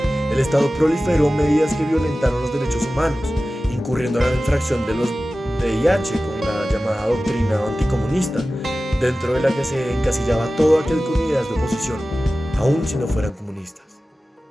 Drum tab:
HH |x-x-x-x-x-x-x-o-|x-x-x-x-x-x-----|x-x-x-x-x-x-x-o-|x-x-x-x-x-x-x-o-|
SD |----o-------oo--|----o--------o--|----o-------o---|--o-o-------o---|
T1 |----------------|------------o---|----------------|----------------|
T2 |----------------|----------------|----------------|----------------|
FT |----------------|----------------|----------------|----------------|
BD |o-------o-------|o-------o-o---oo|o-------o-------|o-------o-------|

HH |x-x-x-x-x-x-x-o-|x-x-x-x-x-x-----|
SD |----o-------o---|----o--o---oo---|
T1 |----------------|----------------|
T2 |----------------|--------------o-|
FT |----------------|---------------o|
BD |o-------o-------|o-------o-o-----|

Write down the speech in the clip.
el Estado proliferó medidas que violentaron los derechos humanos, incurriendo en la infracción de los DIH con la llamada doctrina anticomunista, dentro de la que se encasillaba todo aquel con ideas de oposición, aun si no fueran comunistas.